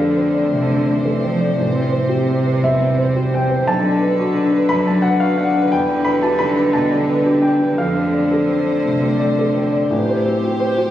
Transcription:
Already playing: F2 D3 A3 C4 D4 C5 D5 F5
0.00 A4
0.17 C4
0.34 D5
0.52 C3 D3
0.70 C4
0.87 D5
0.93 E3
1.05 A4
1.23 C4
1.28 F3
1.41 D5
1.58 A1 C3 G3 C4
1.75 C4
1.92 C5
2.09 G4
2.28 C4
2.46 C5
2.62 E2 E5
2.81 C4
2.99 C5
3.16 G4
3.34 C4 G5
3.50 C5
3.67 B1 D3 F#3 D4 B4 A5
3.84 D4
4.01 B4
4.18 F#4
4.35 D4
4.52 B4
4.69 F#2 B5
4.87 D4 A5
5.02 B4 F#5
5.20 F#4 F5
5.38 D4 F#5
5.56 B4
5.71 E2 D3 G3 G5
5.89 D4
6.05 B4 B5
6.23 G4 A5
6.39 D4 B5
6.57 B4
6.73 B2 A5
6.91 D4
7.09 B4
7.26 G4
7.42 D4 G5
7.61 B4
7.78 F2 D3 A3 C5 F5
7.96 C4
8.14 D5
8.31 A4
8.48 C4
8.66 D5
8.85 C3
9.02 C4
9.19 D5
9.39 A4
9.55 C4
9.73 D5
9.90 A1 A3 G4 C5
10.09 C5
10.26 C4
10.45 G4
10.60 C5
10.78 G4

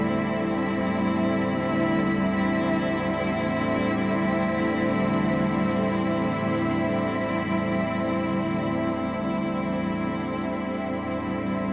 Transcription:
Already playing: A1 E2 A2 D3 G3 A3 C4 E4 A4

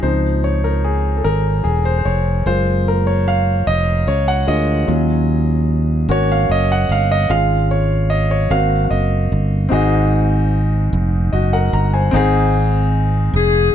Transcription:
0.02 C#2 F3 C4 D#4 C5
0.44 C#5
0.64 A#4
0.84 G#4
1.17 A4
1.24 G#1 A#4
1.64 E1 G#4
1.85 C5
1.98 C5
2.05 F1 C#5
2.46 F#1 G#3 A#3 F4 C5
2.88 A#4
3.07 C#5
3.28 F5
3.67 F1 D#5
4.07 C#2 C#5
4.28 F#5
4.47 D2 G#3 A#3 F4 D#5
4.87 D#2 F#3 C#4 F4
6.09 G#1 A#3 C#4 F#4 C#5
6.32 F5
6.50 F#1 D#5
6.72 F#5
6.89 G1 F5
7.11 D#5
7.29 G#1 G#3 C#4 F4 F5
7.71 C#5
8.10 D#5
8.31 C#5
8.50 G#1 A#3 C4 F#4 F5
8.84 F5
8.91 F#1 D#5
9.32 G1
9.69 G#1 G#2 C4 D#4 F#4 G#4
9.74 D#5
10.93 F1
11.33 F#1 F#4 D#5
11.53 A#4 F#5
11.73 G1 A#5
11.94 C5 G#5
12.11 G#1 G#2 C4 D#4
12.16 G#4
13.34 F1 G#4

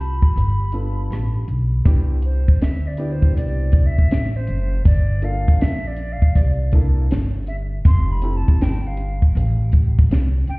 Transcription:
Already playing: C2 G4 B5
0.00 cross-stick
0.22 muted upright bass stroke, kick
0.36 G1, closed hi-hat
0.72 B3 D4 F4 A4, closed hi-hat
1.10 A1, cross-stick, closed hi-hat
1.48 B1, closed hi-hat
1.85 C2 B3 D4 E4 G4, kick, closed hi-hat
2.22 C5, closed hi-hat
2.48 muted upright bass stroke, kick
2.61 D2 E5, snare, closed hi-hat
2.87 D5
2.97 B3 D4 E4 G4, closed hi-hat
3.12 C5
3.22 kick
3.37 C2 D5, closed hi-hat
3.72 kick, closed hi-hat
3.87 E5
3.98 kick
4.11 A1, snare, closed hi-hat
4.36 C5
4.47 F#1, closed hi-hat
4.85 G1 D5, kick, closed hi-hat
5.22 A#3 D4 F4 A4 F5, closed hi-hat
5.48 kick
5.61 A#1 E5, snare, closed hi-hat
5.87 D5
5.96 closed hi-hat
6.13 F5
6.22 muted upright bass stroke, kick
6.35 C2 D5, kick, closed hi-hat
6.72 A#3 D4 E4 A4, kick, closed hi-hat
7.11 G1, snare, closed hi-hat
7.47 E5, closed hi-hat
7.85 F1 C6, kick, closed hi-hat
8.12 B5
8.22 C4 E4 G4 A4, closed hi-hat
8.37 A5
8.48 kick
8.61 G1 G5, snare, closed hi-hat
8.87 F5
8.97 closed hi-hat
9.22 muted upright bass stroke, kick
9.35 A1, closed hi-hat
9.72 kick, closed hi-hat
9.99 kick
10.11 C2, snare, closed hi-hat
10.47 C#2 G5, closed hi-hat

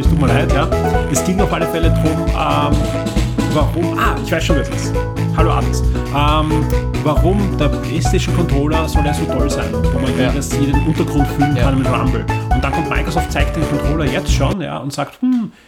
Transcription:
0.05 E2, kick, closed hi-hat, long guiro
0.27 B1 B3 E4 G#4, cross-stick, closed hi-hat
0.39 B3 E4 G#4, closed hi-hat
0.49 F#4 D5, kick, closed hi-hat, short guiro
0.62 cross-stick
0.71 E2 B3 E4 G#4 E5, closed hi-hat, short guiro
0.83 B3 E4 A4 B4 F#5, closed hi-hat
0.94 B4 F#5, kick, closed hi-hat, long guiro
1.16 B3 E4 G#4 E5, cross-stick, closed hi-hat, short guiro
1.28 closed hi-hat
1.38 B4 F#5, kick, closed hi-hat, short guiro
1.50 cross-stick
1.61 B3 E4 G#4 E5, closed hi-hat
1.73 E5, closed hi-hat
1.82 A1 E5, kick, closed hi-hat, long guiro
1.92 E5
1.98 E5
2.05 E2 C#4 E4 A4 E5, cross-stick, closed hi-hat
2.13 E5, closed hi-hat
2.17 C#4 E4 A4 E5
2.27 E5, kick, closed hi-hat, short guiro
2.36 E5, cross-stick
2.42 E5
2.49 A1 C#4 E4 B4 E5, closed hi-hat, short guiro
2.58 C#4 E4 E5, closed hi-hat
2.62 A4 E5
2.72 E5, kick, snare, long guiro
2.80 E5, snare
2.87 E5
2.93 C#4 E4 B4 E5, short guiro
3.06 snare
3.16 B1, kick, snare, short guiro
3.38 A1 C#4 E4 B4, snare
3.50 snare
3.60 A1, kick, closed hi-hat, long guiro
3.81 C#4 E4 A4, closed hi-hat, short guiro
3.94 C#4 E4 A4, closed hi-hat
4.05 G#4, kick, closed hi-hat
4.16 A3 C#4 E4, cross-stick
4.27 A1, closed hi-hat, short guiro
4.39 A1, closed hi-hat
4.49 C#5, kick, cross-stick, closed hi-hat, long guiro
4.71 A1 C#4 E4 B4, cross-stick, closed hi-hat
4.83 C#4 E4 A4, closed hi-hat
4.94 B4, kick, closed hi-hat, short guiro
5.16 A1 C#4 E4 A4, closed hi-hat, short guiro
5.28 closed hi-hat
5.39 B1 A4, kick, closed hi-hat, long guiro
5.50 cross-stick
5.61 B3 D#4 F#4, closed hi-hat, short guiro
5.72 B3 D#4 A4, closed hi-hat
5.83 kick, closed hi-hat
5.94 B3 D#4 F#4, cross-stick
6.05 B1, closed hi-hat, short guiro
6.17 B1, closed hi-hat
6.28 kick, cross-stick, closed hi-hat, long guiro
6.49 B1 B3 D#4 A4, cross-stick, closed hi-hat
6.61 B3 D#4 A4, closed hi-hat
6.72 B4, kick, closed hi-hat, short guiro
6.93 B2 B3 D#4 F#4, cross-stick, closed hi-hat, short guiro
7.06 closed hi-hat
7.16 B1 E5, kick, closed hi-hat, long guiro
7.38 B3 D4 F#4, closed hi-hat, short guiro
7.50 B3 D4 F#4, closed hi-hat
7.61 D5, kick, closed hi-hat
7.72 B3 D4 F#4, cross-stick
7.83 B1, closed hi-hat, short guiro
7.95 B1, closed hi-hat
8.05 F#5, kick, cross-stick, closed hi-hat, long guiro
8.28 B1 B3 D4 F#4, cross-stick, closed hi-hat
8.39 B3 D4 F#4, closed hi-hat
8.50 kick, closed hi-hat, short guiro
8.71 D2 B3 D4 F#4 A5, closed hi-hat, short guiro
8.84 closed hi-hat
8.94 E2 G#5, kick, closed hi-hat, long guiro
9.06 F#5, cross-stick
9.17 B3 E4 G#4, closed hi-hat, short guiro
9.28 B3 E4 G#4 E5, closed hi-hat
9.39 D5, kick, closed hi-hat
9.50 B3 E4 G#4 C#5, cross-stick
9.61 E2, closed hi-hat, short guiro
9.73 E2 B4, closed hi-hat
9.84 B4, kick, cross-stick, closed hi-hat, long guiro
9.96 C#5
10.06 E2 B3 E4 G#4, cross-stick, closed hi-hat
10.18 B3 E4 F#4, closed hi-hat
10.29 kick, closed hi-hat, short guiro
10.51 B1 B3 E4 G#4, cross-stick, closed hi-hat, short guiro
10.63 closed hi-hat
10.73 A1 A5, kick, closed hi-hat, long guiro
10.95 C#4 E4 A4, closed hi-hat, short guiro
11.07 C#4 E4 A4, closed hi-hat
11.18 F#5, kick, closed hi-hat
11.29 C#4 E4 A4, cross-stick
11.39 A1 F#5, closed hi-hat, short guiro
11.51 A1, closed hi-hat
11.61 kick, cross-stick, closed hi-hat, long guiro
11.84 A1 C#4 E4 A4 E5, cross-stick, closed hi-hat
11.95 C#4 E4 A4, closed hi-hat
12.06 kick, closed hi-hat, short guiro
12.28 A2 C#4 E4 A4 A5, closed hi-hat, short guiro
12.40 closed hi-hat
12.51 D2 F#5, kick, closed hi-hat, long guiro
12.62 cross-stick
12.73 D4 F#4 A4 G#5, closed hi-hat, short guiro
12.84 D4 F#4 G#4, closed hi-hat
12.95 kick, closed hi-hat
13.06 D4 F#4 B4, cross-stick
13.17 D2 F#5, closed hi-hat, short guiro
13.29 D2, closed hi-hat
13.39 D5, kick, cross-stick, closed hi-hat, long guiro
13.47 D5
13.54 D5
13.61 D2 D4 F#4 A4 D5, cross-stick, closed hi-hat
13.69 D4 D5
13.73 F#4 B4 D5, closed hi-hat
13.84 D5, kick, closed hi-hat, short guiro
13.92 D5
14.05 D3 D4 F#4 A4, cross-stick, closed hi-hat, short guiro
14.18 closed hi-hat
14.29 B1, kick, closed hi-hat, long guiro
14.50 D#4, closed hi-hat

